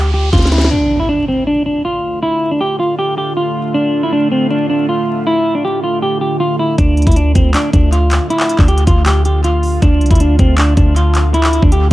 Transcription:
Already playing: D2 G4, riser
0.14 G4
0.33 D2 F4, kick, snare, closed hi-hat
0.38 snare, closed hi-hat
0.42 snare, closed hi-hat
0.47 closed hi-hat
0.52 E4, snare, closed hi-hat
0.58 snare, closed hi-hat
0.64 snare
0.71 D3 A3 D4 F4, impact
1.00 E4
1.09 D4
1.28 C4
1.47 D4
1.66 D4
1.85 F4
2.23 E4
2.51 D4
2.61 G4
2.79 F4
2.99 G4
3.18 G4
3.37 F4
3.74 D4
4.03 E4
4.13 D4
4.32 C4
4.50 D4
4.70 D4
4.89 F4
5.27 E4
5.55 D4
5.65 G4
5.83 F4
6.02 G4
6.21 G4
6.40 F4
6.59 E4
6.78 D2 D4 F4, kick, closed hi-hat
6.97 closed hi-hat
7.02 closed hi-hat
7.07 D2 E4, kick, closed hi-hat
7.12 closed hi-hat
7.16 D4, closed hi-hat
7.35 D2 C4, kick, closed hi-hat
7.54 D4, clap, closed hi-hat
7.73 D2 D4, kick, closed hi-hat
7.92 F4, closed hi-hat
8.11 clap, closed hi-hat
8.30 E4, closed hi-hat
8.40 clap
8.49 closed hi-hat
8.59 D2 D4, kick, clap
8.68 G4, closed hi-hat
8.78 closed hi-hat
8.87 D2 F4, kick, closed hi-hat
9.06 G4, clap, closed hi-hat
9.25 G4, closed hi-hat
9.44 F4, closed hi-hat
9.63 open hi-hat
9.82 D2 D3 A3 D4, kick, closed hi-hat
10.01 C2, closed hi-hat
10.06 closed hi-hat
10.11 D2 E4, kick, closed hi-hat
10.15 closed hi-hat
10.20 D4, closed hi-hat
10.39 D2 C4, kick, closed hi-hat
10.58 D4, clap, closed hi-hat
10.77 D2 D4, kick, closed hi-hat
10.96 F4, closed hi-hat
11.15 clap, closed hi-hat
11.34 E4, closed hi-hat
11.44 clap
11.53 closed hi-hat
11.62 D2 D4, kick
11.72 G4, closed hi-hat

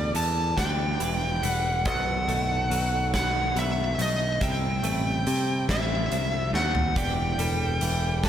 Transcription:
Already playing: D2 E2 E3 G3 D4 A4 D5
0.14 E2 E3 A5, closed hi-hat
0.57 D2 D4 B4 G5, kick, snare, closed hi-hat
1.00 E1 E3 B4, closed hi-hat
1.43 E1 G3 F#5, closed hi-hat
1.85 B1 B2 D#3 B3 A4 D#5 F#5, kick, closed hi-hat
2.28 B1 A3 A4, closed hi-hat
2.70 B1 F#3, closed hi-hat
3.14 B4 F#5, kick, snare, closed hi-hat
3.56 B1 F#3 B4 E5, closed hi-hat
3.99 B1 A3 D#5, closed hi-hat
4.41 C2 C3 G3 C4 E5 G5, kick, closed hi-hat
4.83 A1 A3 B4, closed hi-hat
5.27 C3, closed hi-hat
5.69 A1 E4 C5 E5, kick, snare, closed hi-hat
6.11 C2 C5, closed hi-hat
6.53 D#2 A3 F#5, snare
6.75 floor tom
6.96 E1 E2 E3 D4 G4 D5 G5, kick, closed hi-hat
7.38 E1 G3 A4, closed hi-hat
7.81 E1 E3, closed hi-hat
8.24 D4 B4 A5, kick, snare, closed hi-hat

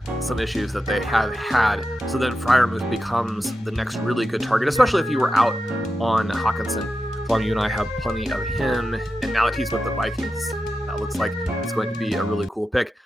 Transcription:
0.05 A#1 D#3 A#3 C#4 F#4, ride
0.38 kick, ride
0.54 C2, snare, hi-hat pedal, ride
0.86 D#3 A#3 C#4 F#4 A#4, ride
1.03 C#2, ride
1.07 G#4
1.34 C#2 G#4, ride
1.50 D#2, snare, hi-hat pedal, ride
1.56 A#4
1.83 ride
2.00 E2 E3 A#3 C#4 G4, ride
2.31 ride
2.48 F#2, snare, hi-hat pedal, ride
2.79 E3 A#3 C#4 G4, ride
2.96 G2, ride
3.28 ride
3.44 A2, snare, hi-hat pedal, ride
3.75 kick, ride
3.92 A#2 F3 G#3 C#4, ride
4.24 ride
4.40 C3, snare, hi-hat pedal, ride
4.72 A#4, ride
4.88 A#2, ride
4.94 G#4
5.20 ride
5.24 G#4
5.36 G#2, snare, hi-hat pedal, ride
5.41 A#4
5.68 E3 A#3 C#4, ride
5.85 F#2, ride
6.17 ride
6.33 E2 A#4, snare, hi-hat pedal, ride
6.65 E3 A#3 C#4 G#4, ride
6.81 C2, ride
7.13 ride
7.29 A#1, snare, hi-hat pedal, ride
7.35 A#4
7.61 C5, ride
7.77 F1, ride
8.09 ride
8.25 A1, snare, hi-hat pedal, ride
8.31 A#4
8.58 F3 A3 D#4 G#4, ride
8.62 A4
8.74 G#1, ride
9.05 ride
9.22 A1, snare, hi-hat pedal, ride
9.27 A#4
9.54 C#5, ride
9.70 A#1 G#3 C#4 F4, ride
10.02 ride
10.18 D#2, snare, hi-hat pedal, ride
10.23 A#4
10.50 G#4, ride
10.66 C#2, ride
10.98 ride
11.14 F2, snare, hi-hat pedal, ride
11.20 A#4
11.46 G#3 C#4 F4 C#5, kick, ride
11.63 A#2, ride
11.95 ride
12.11 F#2 G#3 C#4 F4, snare, hi-hat pedal, ride
12.43 ride

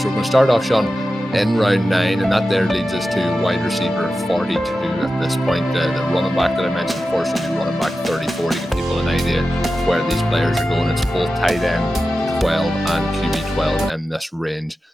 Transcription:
Already playing: C3 G3 C4 D4 G4 C5
1.33 A#2 A#3 D4 A4
2.24 E5
2.70 D5
3.18 E4
4.56 C5
5.02 C3 G3 C4 E4 C5
5.48 D5
6.40 E5
6.88 D5, snare
7.35 snare
7.82 snare
8.05 snare
8.28 snare
8.51 snare
8.72 F1 C3 F3 A3 C4 F4 A4 C5, kick, crash
9.19 closed hi-hat
9.64 F3 A3 C4 F4 A4 F5, snare, closed hi-hat
10.10 A1 A3 C4 F4 A4, closed hi-hat
10.33 C4 F4 A4
10.56 G4 F5, closed hi-hat
10.79 C4 F4 A4
11.02 A3 C4 F4 A4, kick, closed hi-hat
11.48 F3 A3 C4 F4 A4 E5, snare, closed hi-hat
11.95 D2 A3 C4 F4 A4, closed hi-hat
12.18 C4 F4 A4
12.41 G1 D3 G3 B3 D4 G4 B4 D5, kick, closed hi-hat
12.87 closed hi-hat
13.33 G3 D4 G4 B4 D5, snare, closed hi-hat
13.79 G3 B3 D4 G4 B4, closed hi-hat

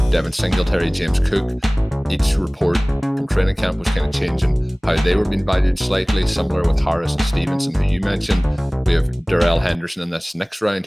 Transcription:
Already playing: B1
0.11 closed hi-hat
0.25 closed hi-hat
0.39 A1, closed hi-hat
0.52 kick, snare, clap, closed hi-hat
0.66 B1, closed hi-hat
0.80 F#1, closed hi-hat
0.94 closed hi-hat
1.08 F#1, kick, closed hi-hat
1.36 B1, closed hi-hat
1.50 closed hi-hat
1.64 kick, snare, clap, closed hi-hat
1.77 A1, closed hi-hat
1.91 C#2, closed hi-hat
2.05 D2, closed hi-hat
2.19 C#2, kick, closed hi-hat
2.33 closed hi-hat
2.47 closed hi-hat
2.61 D2, closed hi-hat
2.75 kick, snare, clap, closed hi-hat
2.89 C#2, closed hi-hat
3.02 C#3, closed hi-hat
3.17 closed hi-hat
3.31 G1, kick, closed hi-hat
3.58 A1, closed hi-hat
3.72 closed hi-hat
3.86 kick, snare, clap, closed hi-hat
4.00 D2, closed hi-hat
4.14 C#2, closed hi-hat
4.28 C2, closed hi-hat
4.42 B1, kick, closed hi-hat
4.56 closed hi-hat
4.69 closed hi-hat
4.83 A1, closed hi-hat
4.97 kick, snare, clap, closed hi-hat
5.11 B1, closed hi-hat
5.25 F#1, closed hi-hat
5.39 closed hi-hat
5.52 F#1, kick, closed hi-hat
5.80 B1, closed hi-hat
5.94 closed hi-hat
6.08 kick, snare, clap, closed hi-hat
6.22 A1, closed hi-hat
6.36 C#2, closed hi-hat
6.50 D2, closed hi-hat
6.64 C#2, kick, closed hi-hat
6.78 closed hi-hat
6.91 closed hi-hat
7.05 D2, closed hi-hat
7.19 kick, snare, clap, closed hi-hat
7.33 C#2
7.47 C#3, closed hi-hat
7.61 closed hi-hat
7.74 G1, kick, closed hi-hat
7.89 closed hi-hat
8.03 A1, closed hi-hat
8.16 closed hi-hat
8.30 kick, snare, clap, closed hi-hat
8.44 D2, closed hi-hat
8.58 C#2, open hi-hat
8.72 C2, closed hi-hat
8.86 B1, kick, closed hi-hat
9.00 closed hi-hat
9.13 closed hi-hat
9.27 A1, closed hi-hat
9.41 kick, snare, clap, closed hi-hat
9.55 B1, closed hi-hat
9.69 F#1, closed hi-hat

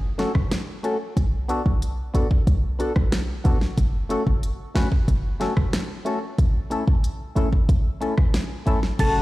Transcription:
Already playing: F#1
0.18 A3 C#4 F#4 A4, snare, closed hi-hat
0.35 G#1, kick, cross-stick
0.51 snare, closed hi-hat
0.83 A3 C#4 F#4 A4, closed hi-hat
1.17 B1, kick, closed hi-hat
1.48 B3 D4 F#4 A4, closed hi-hat
1.66 B1, kick
1.82 closed hi-hat
2.14 A1 B3 D4 F#4 A4, closed hi-hat
2.31 kick
2.47 B1, kick, closed hi-hat
2.79 B3 D4 F#4 A4, closed hi-hat
2.96 B1, kick, cross-stick
3.12 snare, closed hi-hat
3.44 A1 B3 D4 F#4 A4, kick, closed hi-hat
3.61 snare
3.78 F#1, kick, closed hi-hat
4.09 A3 C#4 F#4 A4, closed hi-hat
4.27 F#1, kick
4.43 closed hi-hat
4.75 A1 A3 C#4 F#4 B4, snare, closed hi-hat
4.92 kick
5.08 F#1, kick, closed hi-hat
5.40 A3 C#4 F#4 A4, snare, closed hi-hat
5.57 G#1, kick, cross-stick
5.73 snare, closed hi-hat
6.05 A3 C#4 F#4 A4, closed hi-hat
6.38 A1, kick, closed hi-hat
6.70 A3 C#4 E4 A4, closed hi-hat
6.88 A1, kick
7.04 closed hi-hat
7.35 G#1 A3 C#4 E4 A4, closed hi-hat
7.53 kick
7.69 A1, kick, closed hi-hat
8.01 A3 C#4 E4 A4, closed hi-hat
8.18 A1, kick, cross-stick
8.34 snare, closed hi-hat
8.66 G#1 A3 C#4 E4 A4, closed hi-hat
8.83 snare
8.99 F#1 C#3 F#3 A3 F#4 A5, kick, closed hi-hat, crash

